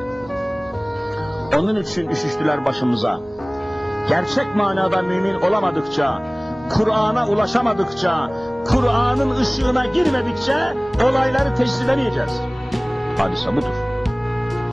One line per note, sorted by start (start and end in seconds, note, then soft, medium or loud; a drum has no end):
0.00 0.68 F#2 soft
0.00 0.68 A#2 soft
0.00 0.24 C#3 soft
0.00 0.27 F#3 soft
0.00 0.70 C#4 soft
0.00 0.28 B4 medium
0.28 0.71 F#3 soft
0.28 0.69 C#5 medium
0.73 3.35 G#2 soft
0.73 1.57 A#4 medium
1.17 2.91 D#3 soft
1.63 2.93 G#3 soft
2.07 3.35 B3 soft
2.07 3.03 G#4 medium
2.51 3.37 D#4 soft
2.95 3.38 G#3 soft
3.39 6.01 C#2 medium
3.39 4.69 G#4 medium
3.84 5.57 G#2 soft
4.29 5.60 C#3 soft
4.72 6.01 E3 soft
4.72 5.63 A#4 medium
5.16 6.03 G#3 soft
5.62 6.04 C#3 soft
5.62 6.08 G#4 medium
6.06 7.35 D#2 soft
6.06 7.39 D#4 medium
6.50 7.36 B2 soft
6.95 7.38 D#3 soft
7.39 8.68 D#2 soft
7.39 8.08 G4 medium
7.83 8.70 A#2 soft
7.83 8.04 G5 soft
8.06 8.28 A#4 medium
8.06 8.26 D#5 soft
8.28 8.71 D#3 soft
8.28 8.75 A#4 medium
8.28 8.69 C#5 soft
8.72 10.02 G#1 medium
8.72 9.60 G#3 soft
8.72 11.37 G#3 medium
8.72 11.37 B3 medium
8.72 11.37 G#4 medium
8.72 9.40 G#4 medium
8.72 kick medium
8.72 crash medium
9.16 10.05 D#4 soft
9.16 closed hi-hat soft
9.40 9.50 G#4 medium
9.61 10.49 G#3 soft
9.61 10.09 B4 medium
9.61 kick medium
9.61 closed hi-hat soft
10.05 10.90 F#1 medium
10.05 10.93 D#4 soft
10.05 10.73 A#4 medium
10.05 snare medium
10.05 closed hi-hat medium
10.49 11.36 G#3 soft
10.49 closed hi-hat soft
10.74 10.94 G#4 medium
10.93 11.36 A#1 medium
10.93 11.37 D#4 soft
10.93 11.43 B4 medium
10.93 kick medium
10.93 closed hi-hat soft
11.39 12.68 B1 medium
11.39 14.04 D#3 medium
11.39 12.26 B3 medium
11.39 14.03 B3 medium
11.39 14.03 F#4 medium
11.39 12.46 A#4 medium
11.39 kick medium
11.39 closed hi-hat medium
11.83 12.71 F#4 soft
11.83 closed hi-hat soft
12.28 13.16 B3 soft
12.28 closed hi-hat soft
12.72 13.57 A#1 medium
12.72 13.61 F#4 soft
12.72 13.41 G#4 medium
12.72 snare medium
12.72 closed hi-hat medium
13.17 14.03 B3 soft
13.17 closed hi-hat soft
13.40 13.61 B4 medium
13.61 14.03 G#1 medium
13.61 14.05 F#4 soft
13.61 14.07 B4 medium
13.61 closed hi-hat soft
14.04 14.72 A#1 medium
14.04 14.72 D3 medium
14.04 14.72 A#3 medium
14.04 14.72 G#4 medium
14.04 kick medium
14.04 closed hi-hat medium
14.50 14.72 F4 soft
14.50 closed hi-hat soft